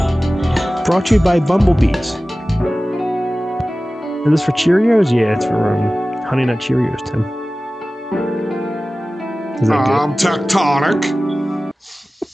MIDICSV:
0, 0, Header, 1, 6, 480
1, 0, Start_track
1, 0, Key_signature, 2, "minor"
1, 0, Tempo, 689655
1, 1828, Time_signature, 4, 2, 24, 8
1, 8152, End_track
2, 0, Start_track
2, 0, Title_t, "Analog synth pad"
2, 0, Program_c, 0, 89
2, 0, Note_on_c, 0, 55, 79
2, 0, Note_on_c, 0, 76, 72
2, 0, Note_on_c, 0, 78, 73
2, 0, Note_on_c, 0, 86, 92
2, 1809, Note_off_c, 0, 55, 0
2, 1809, Note_off_c, 0, 76, 0
2, 1809, Note_off_c, 0, 78, 0
2, 1809, Note_off_c, 0, 86, 0
2, 1830, Note_on_c, 0, 62, 73
2, 1830, Note_on_c, 0, 69, 81
2, 1830, Note_on_c, 0, 83, 77
2, 1831, Note_on_c, 0, 85, 84
2, 3730, Note_off_c, 0, 83, 0
2, 3747, Note_on_c, 0, 81, 72
2, 5641, Note_off_c, 0, 62, 0
2, 5641, Note_off_c, 0, 69, 0
2, 5641, Note_off_c, 0, 85, 0
2, 5670, Note_on_c, 0, 55, 75
2, 5671, Note_on_c, 0, 79, 66
2, 7560, Note_off_c, 0, 81, 0
2, 7570, Note_off_c, 0, 79, 0
2, 7589, Note_on_c, 0, 76, 78
2, 7589, Note_on_c, 0, 78, 66
2, 7590, Note_on_c, 0, 86, 91
2, 8152, Note_off_c, 0, 55, 0
2, 8152, Note_off_c, 0, 76, 0
2, 8152, Note_off_c, 0, 78, 0
2, 8152, Note_off_c, 0, 86, 0
2, 8152, End_track
3, 0, Start_track
3, 0, Title_t, "Clean electric guitar"
3, 0, Program_c, 1, 27
3, 159, Note_on_c, 1, 62, 83
3, 301, Note_off_c, 1, 62, 0
3, 303, Note_on_c, 1, 66, 100
3, 640, Note_on_c, 1, 64, 76
3, 643, Note_off_c, 1, 66, 0
3, 1566, Note_off_c, 1, 64, 0
3, 1601, Note_on_c, 1, 69, 96
3, 2038, Note_off_c, 1, 69, 0
3, 2041, Note_on_c, 1, 65, 77
3, 2074, Note_off_c, 1, 65, 0
3, 2081, Note_on_c, 1, 66, 99
3, 2558, Note_off_c, 1, 66, 0
3, 2560, Note_on_c, 1, 64, 80
3, 2799, Note_on_c, 1, 62, 88
3, 2801, Note_off_c, 1, 64, 0
3, 3040, Note_off_c, 1, 62, 0
3, 3042, Note_on_c, 1, 66, 90
3, 3182, Note_off_c, 1, 66, 0
3, 3185, Note_on_c, 1, 64, 87
3, 3520, Note_on_c, 1, 66, 96
3, 3525, Note_off_c, 1, 64, 0
3, 4475, Note_off_c, 1, 66, 0
3, 4478, Note_on_c, 1, 69, 94
3, 5431, Note_off_c, 1, 69, 0
3, 5440, Note_on_c, 1, 69, 97
3, 5919, Note_off_c, 1, 69, 0
3, 5922, Note_on_c, 1, 65, 97
3, 6399, Note_off_c, 1, 65, 0
3, 6402, Note_on_c, 1, 64, 87
3, 6642, Note_off_c, 1, 64, 0
3, 6643, Note_on_c, 1, 62, 90
3, 6882, Note_off_c, 1, 62, 0
3, 6886, Note_on_c, 1, 65, 91
3, 7024, Note_off_c, 1, 65, 0
3, 7025, Note_on_c, 1, 64, 87
3, 7364, Note_off_c, 1, 64, 0
3, 7366, Note_on_c, 1, 62, 85
3, 8152, Note_off_c, 1, 62, 0
3, 8152, End_track
4, 0, Start_track
4, 0, Title_t, "Felt piano"
4, 0, Program_c, 2, 0
4, 0, Note_on_c, 2, 52, 65
4, 0, Note_on_c, 2, 55, 79
4, 0, Note_on_c, 2, 59, 62
4, 0, Note_on_c, 2, 62, 67
4, 0, Note_on_c, 2, 66, 59
4, 51, Control_c, 2, 64, 127
4, 1077, Note_off_c, 2, 52, 0
4, 1082, Note_off_c, 2, 59, 0
4, 1087, Note_off_c, 2, 62, 0
4, 1092, Note_off_c, 2, 66, 0
4, 1098, Note_off_c, 2, 55, 0
4, 1103, Note_on_c, 2, 52, 46
4, 1107, Note_on_c, 2, 59, 40
4, 1112, Note_on_c, 2, 62, 39
4, 1118, Note_on_c, 2, 66, 42
4, 1124, Note_on_c, 2, 67, 51
4, 1810, Note_on_c, 2, 47, 76
4, 1820, Note_on_c, 2, 54, 73
4, 1825, Note_off_c, 2, 52, 0
4, 1828, Note_off_c, 2, 59, 0
4, 1830, Note_off_c, 2, 62, 0
4, 1830, Note_on_c, 2, 61, 57
4, 1833, Note_off_c, 2, 66, 0
4, 1836, Note_off_c, 2, 67, 0
4, 1836, Control_c, 2, 64, 0
4, 1841, Note_on_c, 2, 69, 70
4, 1852, Note_on_c, 2, 73, 87
4, 1876, Note_on_c, 2, 62, 66
4, 1883, Note_off_c, 2, 61, 0
4, 1964, Control_c, 2, 64, 127
4, 3711, Note_off_c, 2, 47, 0
4, 3716, Note_off_c, 2, 54, 0
4, 3726, Note_off_c, 2, 69, 0
4, 3730, Note_on_c, 2, 47, 71
4, 3732, Note_off_c, 2, 73, 0
4, 3741, Note_off_c, 2, 62, 0
4, 3741, Note_on_c, 2, 54, 58
4, 3751, Note_on_c, 2, 62, 66
4, 3762, Note_on_c, 2, 69, 60
4, 3773, Note_on_c, 2, 73, 74
4, 5631, Note_off_c, 2, 47, 0
4, 5637, Note_off_c, 2, 54, 0
4, 5642, Note_off_c, 2, 62, 0
4, 5647, Note_off_c, 2, 69, 0
4, 5648, Note_on_c, 2, 55, 85
4, 5652, Note_off_c, 2, 73, 0
4, 5658, Note_on_c, 2, 62, 76
4, 5669, Note_on_c, 2, 53, 76
4, 5675, Control_c, 2, 64, 0
4, 5680, Note_on_c, 2, 69, 76
4, 5690, Note_on_c, 2, 58, 88
4, 5797, Control_c, 2, 64, 127
4, 7070, Note_off_c, 2, 55, 0
4, 7075, Note_off_c, 2, 62, 0
4, 7080, Note_off_c, 2, 53, 0
4, 7086, Note_off_c, 2, 69, 0
4, 7091, Note_off_c, 2, 58, 0
4, 7106, Note_on_c, 2, 55, 42
4, 7110, Note_on_c, 2, 62, 43
4, 7116, Note_on_c, 2, 53, 43
4, 7121, Note_on_c, 2, 69, 42
4, 7127, Note_on_c, 2, 70, 58
4, 7574, Note_on_c, 2, 52, 69
4, 7585, Note_off_c, 2, 62, 0
4, 7585, Note_on_c, 2, 59, 60
4, 7587, Note_off_c, 2, 55, 0
4, 7592, Note_off_c, 2, 53, 0
4, 7594, Note_off_c, 2, 69, 0
4, 7595, Note_on_c, 2, 62, 67
4, 7597, Note_off_c, 2, 70, 0
4, 7598, Control_c, 2, 64, 0
4, 7606, Note_on_c, 2, 66, 66
4, 7616, Note_on_c, 2, 55, 68
4, 7713, Control_c, 2, 64, 127
4, 8152, Note_off_c, 2, 52, 0
4, 8152, Note_off_c, 2, 55, 0
4, 8152, Note_off_c, 2, 59, 0
4, 8152, Note_off_c, 2, 62, 0
4, 8152, Note_off_c, 2, 66, 0
4, 8152, End_track
5, 0, Start_track
5, 0, Title_t, "Fingered electric bass"
5, 0, Program_c, 3, 33
5, 0, Note_on_c, 3, 28, 123
5, 225, Note_off_c, 3, 28, 0
5, 293, Note_on_c, 3, 28, 86
5, 372, Note_off_c, 3, 28, 0
5, 776, Note_on_c, 3, 28, 81
5, 854, Note_off_c, 3, 28, 0
5, 1114, Note_on_c, 3, 30, 89
5, 1310, Note_off_c, 3, 30, 0
5, 1731, Note_on_c, 3, 33, 88
5, 1811, Note_off_c, 3, 33, 0
5, 8152, End_track
6, 0, Start_track
6, 0, Title_t, "Drums"
6, 59, Note_on_c, 9, 42, 34
6, 128, Note_off_c, 9, 42, 0
6, 153, Note_on_c, 9, 42, 62
6, 223, Note_off_c, 9, 42, 0
6, 303, Note_on_c, 9, 42, 39
6, 372, Note_off_c, 9, 42, 0
6, 392, Note_on_c, 9, 42, 83
6, 393, Note_on_c, 9, 37, 119
6, 462, Note_off_c, 9, 42, 0
6, 463, Note_off_c, 9, 37, 0
6, 534, Note_on_c, 9, 42, 29
6, 604, Note_off_c, 9, 42, 0
6, 636, Note_on_c, 9, 42, 61
6, 706, Note_off_c, 9, 42, 0
6, 774, Note_on_c, 9, 36, 85
6, 777, Note_on_c, 9, 42, 42
6, 844, Note_off_c, 9, 36, 0
6, 847, Note_off_c, 9, 42, 0
6, 876, Note_on_c, 9, 42, 81
6, 945, Note_off_c, 9, 42, 0
6, 1028, Note_on_c, 9, 42, 33
6, 1097, Note_off_c, 9, 42, 0
6, 1113, Note_on_c, 9, 36, 87
6, 1119, Note_on_c, 9, 42, 57
6, 1182, Note_off_c, 9, 36, 0
6, 1188, Note_off_c, 9, 42, 0
6, 1242, Note_on_c, 9, 36, 90
6, 1258, Note_on_c, 9, 42, 52
6, 1312, Note_off_c, 9, 36, 0
6, 1328, Note_off_c, 9, 42, 0
6, 1351, Note_on_c, 9, 37, 110
6, 1351, Note_on_c, 9, 42, 69
6, 1420, Note_off_c, 9, 37, 0
6, 1420, Note_off_c, 9, 42, 0
6, 1499, Note_on_c, 9, 42, 33
6, 1568, Note_off_c, 9, 42, 0
6, 1596, Note_on_c, 9, 42, 62
6, 1665, Note_off_c, 9, 42, 0
6, 1736, Note_on_c, 9, 42, 49
6, 1805, Note_off_c, 9, 42, 0
6, 8152, End_track
0, 0, End_of_file